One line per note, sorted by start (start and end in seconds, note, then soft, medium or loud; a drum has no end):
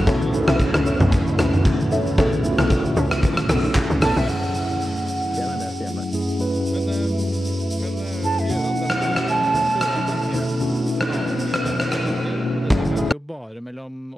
0.07 0.46 B1 loud
0.07 0.29 A3 loud
0.07 4.24 A3 medium
0.07 4.24 B3 medium
0.07 0.29 C#4 medium
0.07 4.24 E4 medium
0.07 0.30 E4 medium
0.07 0.30 F#4 loud
0.07 0.45 A4 loud
0.07 0.45 C#5 medium
0.07 0.45 E5 loud
0.07 kick loud
0.07 low conga medium
0.07 shaker medium
0.22 shaker medium
0.33 1.18 A3 loud
0.33 1.19 C#4 medium
0.33 0.41 D4 medium
0.33 1.19 A4 loud
0.33 low bongo soft
0.33 shaker loud
0.41 1.22 E4 medium
0.48 0.73 B1 loud
0.48 0.57 A4 medium
0.48 0.57 C#5 medium
0.48 0.57 E5 medium
0.48 cross-stick loud
0.48 high bongo medium
0.48 shaker medium
0.60 kick medium
0.60 high bongo medium
0.60 shaker medium
0.74 0.99 C#2 loud
0.74 cross-stick loud
0.74 shaker medium
0.86 0.97 A4 medium
0.86 0.97 C#5 medium
0.86 0.98 E5 medium
0.86 shaker medium
1.01 1.37 B1 medium
1.01 mid tom loud
1.01 shaker medium
1.12 kick loud
1.12 low conga medium
1.12 shaker medium
1.27 shaker medium
1.39 1.64 C#2 loud
1.39 2.03 A3 medium
1.39 2.03 C#4 medium
1.39 2.04 E4 medium
1.39 2.04 F#4 medium
1.39 cross-stick loud
1.39 shaker loud
1.53 mid tom medium
1.53 low bongo medium
1.53 shaker soft
1.65 kick loud
1.65 high bongo medium
1.65 shaker medium
1.80 shaker medium
1.91 2.16 A4 medium
1.91 2.16 C#5 medium
1.91 2.16 E5 medium
1.91 high bongo medium
1.91 low bongo medium
1.91 low conga medium
1.91 shaker loud
2.06 shaker medium
2.18 2.56 B1 loud
2.18 2.39 A3 medium
2.18 2.40 C#4 medium
2.18 2.40 E4 medium
2.18 2.40 G#4 loud
2.18 2.55 A4 loud
2.18 2.55 C#5 medium
2.18 2.55 E5 loud
2.18 kick loud
2.18 low conga medium
2.18 shaker medium
2.32 shaker medium
2.44 3.29 A3 loud
2.44 3.29 C#4 medium
2.44 3.30 E4 medium
2.44 2.52 F4 medium
2.44 low bongo soft
2.44 shaker loud
2.52 3.33 F#4 loud
2.58 2.95 B1 medium
2.58 2.68 A4 medium
2.58 2.68 C#5 medium
2.58 2.68 E5 medium
2.58 cross-stick loud
2.58 high bongo medium
2.58 low bongo medium
2.58 shaker medium
2.70 kick loud
2.70 high bongo medium
2.70 shaker medium
2.85 shaker medium
2.96 3.35 C#2 loud
2.96 3.08 A4 medium
2.96 3.08 C#5 medium
2.96 3.08 E5 medium
2.96 shaker medium
3.11 cross-stick loud
3.11 shaker medium
3.23 kick loud
3.23 low conga medium
3.23 shaker medium
3.37 cross-stick loud
3.37 shaker medium
3.49 3.74 B1 medium
3.49 4.13 A3 medium
3.49 4.14 C#4 medium
3.49 4.14 E4 medium
3.49 4.15 A4 medium
3.49 cross-stick medium
3.49 shaker loud
3.64 low bongo medium
3.64 shaker soft
3.75 kick loud
3.75 clap loud
3.75 high bongo medium
3.75 shaker medium
3.90 4.01 C#2 medium
3.90 shaker medium
4.02 4.16 B1 medium
4.02 4.26 A4 medium
4.02 4.26 C#5 medium
4.02 4.27 E5 medium
4.02 4.19 A5 loud
4.02 cross-stick loud
4.02 open hi-hat medium
4.02 high bongo medium
4.02 low bongo medium
4.02 low conga medium
4.02 shaker loud
4.17 4.28 B1 medium
4.17 4.31 E5 loud
4.17 shaker medium
4.28 5.13 F#2 medium
4.28 8.45 F#2 medium
4.28 8.45 F#3 medium
4.28 4.35 G#3 medium
4.28 12.66 A3 medium
4.28 5.14 C#4 medium
4.28 12.67 E4 medium
4.28 5.14 E4 medium
4.28 5.14 G#4 medium
4.28 5.08 F#5 medium
4.28 shaker medium
4.35 5.16 A3 medium
4.43 shaker soft
4.55 shaker medium
4.69 shaker soft
4.81 shaker medium
4.96 shaker soft
5.07 6.09 F#5 medium
5.07 shaker medium
5.22 shaker medium
5.34 shaker medium
5.48 shaker soft
5.60 shaker medium
5.75 shaker soft
5.86 shaker medium
6.01 shaker soft
6.12 6.34 F#2 medium
6.12 6.34 A3 medium
6.12 6.35 C#4 medium
6.12 6.35 E4 medium
6.12 6.35 G#4 medium
6.12 shaker loud
6.27 shaker medium
6.39 7.23 F#2 medium
6.39 7.24 A3 medium
6.39 7.24 C#4 medium
6.39 7.24 E4 medium
6.39 7.25 B4 medium
6.39 shaker medium
6.54 shaker soft
6.65 shaker medium
6.80 shaker soft
6.92 shaker medium
7.06 shaker soft
7.18 shaker medium
7.33 shaker medium
7.44 shaker medium
7.59 shaker soft
7.70 shaker medium
7.85 shaker soft
7.97 shaker medium
8.12 shaker soft
8.23 8.45 F#2 medium
8.23 8.45 A3 medium
8.23 8.45 C#4 medium
8.23 8.45 E4 medium
8.23 8.46 G#4 medium
8.23 8.40 A5 loud
8.23 shaker medium
8.38 8.52 E5 medium
8.38 shaker medium
8.49 9.34 B2 medium
8.49 12.67 B2 medium
8.49 9.34 A3 medium
8.49 10.58 C#4 medium
8.49 9.35 C#4 medium
8.49 9.35 E4 medium
8.49 9.35 F#4 medium
8.49 9.29 F#5 loud
8.49 low conga medium
8.49 shaker medium
8.64 shaker soft
8.76 low bongo soft
8.76 shaker loud
8.90 cross-stick medium
8.90 low bongo medium
8.90 shaker soft
9.02 high bongo medium
9.02 shaker medium
9.17 cross-stick medium
9.17 shaker soft
9.28 10.30 A5 loud
9.28 shaker medium
9.43 shaker medium
9.54 low conga medium
9.54 shaker medium
9.69 shaker medium
9.81 cross-stick medium
9.81 shaker medium
9.96 low bongo medium
9.96 shaker soft
10.07 high bongo medium
10.07 shaker medium
10.22 shaker soft
10.33 10.55 B2 medium
10.33 10.55 A3 medium
10.33 10.56 C#4 medium
10.33 10.56 E4 medium
10.33 10.56 A4 medium
10.33 low bongo medium
10.33 low conga medium
10.33 shaker loud
10.48 shaker medium
10.60 11.44 B2 medium
10.60 11.45 A3 medium
10.60 12.68 B3 medium
10.60 11.45 C#4 medium
10.60 10.68 D4 medium
10.60 11.46 F#4 loud
10.60 low conga medium
10.60 shaker medium
10.68 11.49 E4 medium
10.74 shaker soft
10.86 low bongo soft
10.86 shaker medium
11.01 cross-stick loud
11.01 low bongo medium
11.01 shaker soft
11.12 high bongo medium
11.12 shaker medium
11.27 shaker medium
11.39 shaker medium
11.54 cross-stick loud
11.54 shaker medium
11.65 low conga medium
11.65 shaker medium
11.79 cross-stick medium
11.79 shaker medium
11.91 cross-stick medium
11.91 shaker medium
12.06 low bongo medium
12.06 shaker soft
12.44 12.66 B2 medium
12.44 12.66 A3 medium
12.44 12.66 C#4 medium
12.44 12.66 E4 medium
12.44 12.67 F#4 medium
12.70 13.09 F#1 loud
12.70 13.13 F#3 medium
12.70 12.92 A3 medium
12.70 13.13 A3 medium
12.70 13.13 C#4 medium
12.70 12.92 C#4 medium
12.70 13.13 E4 medium
12.70 12.93 E4 medium
12.70 12.93 G#4 loud
12.70 kick loud
12.70 low conga medium
12.70 shaker medium
12.85 shaker medium
12.96 13.13 A3 medium
12.96 13.13 C#4 medium
12.96 13.13 E4 medium
12.96 13.13 G#4 loud
12.96 low bongo soft
12.96 shaker loud